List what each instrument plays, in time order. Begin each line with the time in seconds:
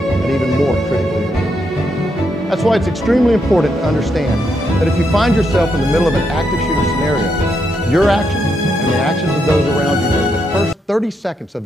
Already playing: trombone section E3 A3, analog synth pad F#3 E4 A4 C#5, french horn section C#4 F#4, cello section C#5, riser
0.09 tuba F#1, double bass section F#2, analog synth bass F#2, viola section A3, violin section C#5 E5 A5, taiko
0.32 analog synth bass F#2
0.51 tuba F#1, double bass section F#2, analog synth bass F#2, violin section C#5 E5 A5
0.72 analog synth bass F#2, taiko
0.92 tuba F#1, double bass section F#2, analog synth bass F#2, violin section C#5 E5 A5
1.15 analog synth bass F#2
1.34 tuba F#1, double bass section F#2, analog synth bass F#2, viola section B3, cello section F#4, violin section D5 E5 A5, analog synth pad D5, french horn section D5, taiko
1.56 analog synth bass F#2
1.76 tuba F#1, double bass section F#2, analog synth bass F#2, viola section C#3, violin section D5 E5 A5, taiko mid
1.97 analog synth bass F#3, taiko mid
2.17 tuba F#1, double bass section F#2, analog synth bass F#2, viola section D4, cello section E4, violin section D5 E5 A5
2.40 analog synth bass F#3
2.59 tuba F#1, double bass section F#2, analog synth bass F#3, violin section D5 E5 A5, taiko mid
2.81 analog synth bass F#2, cello section D4, taiko
3.00 double bass section C#2, tuba C#2, analog synth bass C#2, trombone section E3 B3, analog synth pad G#3 E4 B4 E5, french horn section C#4 G#4, cello section C#4, viola section E4, violin section C#5 E5 B5
3.23 analog synth bass C#2
3.42 double bass section C#2, analog synth bass C#2, tuba C#2, violin section C#5 E5 B5, taiko
3.64 analog synth bass C#2
3.84 double bass section C#2, analog synth bass C#2, tuba C#2, violin section C#5 E5 B5, taiko low-mid
4.06 analog synth bass C#2, taiko high
4.26 double bass section C#2, analog synth bass C#2, tuba C#2, cello section D3, violin section C#5 D5 E5 B5 D6, taiko low-mid
4.47 analog synth bass C#2, taiko low
4.68 tuba F#1, double bass section F#2, analog synth bass F#2, cello section E3, trombone section E3 G#3, analog synth pad G#3 E4 G#4 B4, french horn section B3 G#4, viola section E4 B4, violin section E5 E6, taiko, sub drop
4.89 double bass section F#2, analog synth bass F#2, viola section E4 B4
5.10 tuba F#1, double bass section F#2, analog synth bass F#2, viola section E4 B4, taiko mid
5.30 double bass section F#2, analog synth bass F#3, viola section E4 B4, taiko mid
5.51 tuba F#1, double bass section F#2, analog synth bass F#2, cello section F#3, viola section E4 B4, violin section F#5 F#6
5.72 double bass section F#2, analog synth bass F#3, viola section E4 B4
5.79 cello section G#3, violin section G#5 G#6
5.93 tuba F#1, double bass section F#2, analog synth bass F#3, viola section E4 B4, taiko mid
6.07 cello section A3, violin section A5 A6
6.14 double bass section F#2, analog synth bass F#2, viola section E4 B4, taiko
6.34 tuba F#1, double bass section F#2, analog synth bass F#2, cello section B3, viola section E4 B4, violin section B5 B6
6.56 double bass section F#2, analog synth bass F#2, viola section E4 B4
6.76 tuba F#1, double bass section F#2, analog synth bass F#2, viola section E4 B4, taiko
6.97 double bass section F#2, analog synth bass F#2, viola section E4 B4
7.18 tuba F#1, double bass section F#2, analog synth bass F#2, cello section F#3, viola section E4 B4, violin section F#5 F#6
7.39 double bass section F#2, analog synth bass F#2, viola section E4 B4, taiko
7.46 cello section E3, violin section E5 E6
7.61 analog synth bass F#2
7.74 cello section F#3, violin section F#5 F#6
7.81 double bass section F#2, analog synth bass F#2, viola section E4 B4
8.01 tuba F#1, double bass section F#2, analog synth bass F#2, trombone section E3 G#3, analog synth pad G#3 E4 G#4 C#5, cello section G#3, french horn section C#4 G#4, viola section E4 C#5, violin section G#5 G#6, taiko
8.22 double bass section F#2, analog synth bass F#2, viola section E4 C#5
8.43 tuba F#1, analog synth bass F#2, double bass section F#2, viola section E4 C#5, taiko mid
8.64 double bass section F#2, analog synth bass F#3, viola section E4 C#5, taiko mid
8.85 tuba F#1, double bass section F#2, analog synth bass F#2, viola section E4 C#5
9.06 double bass section F#2, analog synth bass F#3, viola section E4 C#5
9.26 tuba F#1, double bass section F#2, cello section E3, analog synth bass F#3, viola section E4 C#5, violin section E5 E6, taiko mid
9.47 double bass section F#2, analog synth bass F#2, viola section E4 C#5, taiko
9.68 tuba F#1, double bass section F#2, analog synth bass F#2, cello section F#3, viola section E4 C#5, violin section F#5 F#6
9.90 double bass section F#2, analog synth bass F#2, viola section E4 C#5
10.10 tuba F#1, analog synth bass F#2, double bass section F#2, viola section E4 C#5, taiko
10.32 double bass section F#2, analog synth bass F#2, viola section E4 C#5
10.52 tuba F#1, double bass section F#2, analog synth bass F#2, cello section E3, viola section E4 C#5, violin section E5 E6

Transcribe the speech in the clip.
and even more critically injured. That's why it's extremely important to understand that if you find yourself in the middle of an active shooter scenario, your actions and the actions of those around you during the first 30 seconds of